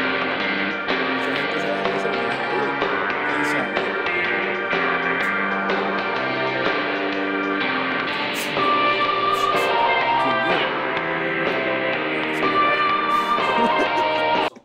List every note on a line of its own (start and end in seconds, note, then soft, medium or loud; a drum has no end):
0.00 0.37 F1 medium
0.00 0.40 F2 loud
0.00 0.36 A#4 medium
0.00 0.36 D5 medium
0.00 0.36 G5 medium
0.22 mid tom medium
0.32 floor tom medium
0.40 0.68 G1 medium
0.40 0.69 G2 loud
0.40 4.21 A#4 medium
0.40 4.21 D5 medium
0.40 4.20 G5 medium
0.40 kick medium
0.40 closed hi-hat medium
0.56 snare soft
0.70 muted picked electric bass stroke soft
0.70 muted overdriven electric guitar stroke medium
0.70 closed hi-hat medium
0.87 1.32 F1 medium
0.87 1.35 F2 medium
0.87 snare loud
0.87 closed hi-hat medium
1.19 closed hi-hat medium
1.35 2.10 G1 medium
1.35 2.13 G2 medium
1.35 kick loud
1.35 closed hi-hat medium
1.66 closed hi-hat medium
1.84 snare loud
1.84 closed hi-hat medium
2.13 2.31 A#1 medium
2.13 2.31 A#2 medium
2.13 kick loud
2.13 closed hi-hat medium
2.32 2.77 C#2 medium
2.32 2.80 C#3 loud
2.32 kick medium
2.32 closed hi-hat medium
2.49 snare soft
2.62 closed hi-hat medium
2.80 3.08 G1 medium
2.80 3.09 G2 medium
2.80 snare loud
2.80 closed hi-hat medium
3.09 3.55 D2 medium
3.09 3.57 D3 loud
3.09 kick medium
3.09 closed hi-hat medium
3.29 closed hi-hat medium
3.58 3.75 G1 medium
3.58 3.73 G2 medium
3.58 closed hi-hat medium
3.76 4.04 G1 medium
3.76 4.00 G2 medium
3.76 snare loud
3.76 closed hi-hat medium
4.06 4.23 F2 medium
4.06 4.24 F3 medium
4.06 kick loud
4.06 closed hi-hat medium
4.24 4.52 G1 medium
4.24 4.53 G2 medium
4.24 8.05 G4 medium
4.24 8.05 A#4 medium
4.24 8.05 D5 medium
4.24 8.05 G5 medium
4.24 kick loud
4.24 closed hi-hat medium
4.41 snare soft
4.54 muted overdriven electric guitar stroke medium
4.54 muted picked electric bass stroke soft
4.54 closed hi-hat medium
4.71 5.17 F1 medium
4.71 5.19 F2 loud
4.71 snare medium
4.71 closed hi-hat medium
5.02 closed hi-hat medium
5.20 5.94 G1 medium
5.20 5.97 G2 medium
5.20 kick loud
5.20 closed hi-hat medium
5.51 closed hi-hat medium
5.69 snare loud
5.69 closed hi-hat medium
5.98 6.15 A#1 medium
5.98 6.14 A#2 loud
5.98 kick loud
5.98 closed hi-hat medium
6.15 6.61 C2 medium
6.15 6.63 C3 loud
6.15 kick loud
6.15 closed hi-hat medium
6.33 snare soft
6.47 closed hi-hat medium
6.63 7.56 G1 medium
6.63 7.60 G2 loud
6.63 snare loud
6.63 closed hi-hat medium
6.95 closed hi-hat medium
7.13 kick loud
7.13 closed hi-hat medium
7.43 closed hi-hat medium
7.60 8.05 F1 medium
7.60 8.07 F2 loud
7.60 high tom medium
7.92 mid tom medium
8.00 kick medium
8.07 8.55 G1 medium
8.07 8.84 G2 medium
8.07 8.84 D3 medium
8.07 8.87 G3 medium
8.07 8.85 A#3 medium
8.07 9.98 D4 medium
8.07 8.84 D4 medium
8.07 9.98 G4 medium
8.07 9.98 A#4 medium
8.07 9.98 D5 medium
8.07 kick loud
8.07 open hi-hat soft
8.39 kick medium
8.56 9.03 C2 medium
8.56 9.51 D5 medium
8.56 snare loud
8.56 open hi-hat soft
8.85 9.50 G2 medium
8.85 9.51 D3 medium
8.85 9.53 G3 medium
8.85 9.52 A#3 medium
8.85 9.51 D4 medium
9.05 9.51 A#1 medium
9.05 kick loud
9.05 open hi-hat soft
9.51 9.99 D2 medium
9.51 9.99 G2 medium
9.51 9.99 D3 medium
9.51 10.00 G3 medium
9.51 10.01 A#3 medium
9.51 10.01 D4 medium
9.51 9.70 C5 medium
9.51 snare loud
9.51 open hi-hat soft
9.70 9.86 A#4 medium
9.86 10.01 C5 medium
9.99 10.48 C2 medium
9.99 10.77 C3 medium
9.99 10.80 G3 medium
9.99 11.91 C4 medium
9.99 10.78 C4 medium
9.99 11.92 E4 medium
9.99 11.92 G4 medium
9.99 10.18 A#4 medium
9.99 11.92 C5 medium
9.99 kick medium
9.99 open hi-hat soft
10.03 10.76 E4 medium
10.17 10.64 G4 medium
10.31 kick medium
10.49 10.96 D2 medium
10.49 snare medium
10.49 open hi-hat soft
10.77 11.43 C3 medium
10.77 11.45 G3 medium
10.77 11.44 C4 medium
10.77 11.43 E4 medium
10.96 11.44 E2 medium
10.96 kick loud
10.96 open hi-hat medium
11.44 11.92 C2 medium
11.44 11.92 C3 medium
11.44 11.93 G3 medium
11.44 11.93 C4 medium
11.44 11.94 E4 medium
11.44 snare loud
11.44 open hi-hat soft
11.93 12.40 D#2 medium
11.93 12.74 D#3 medium
11.93 12.73 G3 medium
11.93 12.72 A#3 medium
11.93 14.48 A#3 medium
11.93 14.48 D#4 medium
11.93 12.70 D#4 medium
11.93 14.48 G4 medium
11.93 14.48 A#4 medium
11.93 kick loud
11.93 open hi-hat soft
12.23 kick medium
12.42 12.70 A#1 medium
12.42 13.36 D5 medium
12.42 snare medium
12.42 open hi-hat soft
12.71 13.36 D#3 medium
12.71 13.37 G3 medium
12.71 13.37 A#3 medium
12.71 13.36 D#4 medium
12.71 muted picked electric bass stroke soft
12.89 13.36 G1 medium
12.89 kick loud
12.89 open hi-hat soft
13.37 13.84 A1 medium
13.37 13.83 D#3 medium
13.37 13.85 G3 medium
13.37 13.86 A#3 medium
13.37 13.86 D#4 medium
13.37 13.56 C5 medium
13.37 snare loud
13.37 open hi-hat soft
13.56 13.71 A#4 medium
13.72 13.86 C5 medium
13.84 14.32 A#1 medium
13.84 14.48 D#3 medium
13.84 14.48 G3 medium
13.84 14.48 A#3 medium
13.84 14.48 D#4 medium
13.84 14.02 A#4 medium
13.84 kick loud
13.84 open hi-hat soft
14.03 14.48 A#4 medium
14.16 kick medium
14.34 14.48 C2 medium
14.34 snare medium
14.34 open hi-hat soft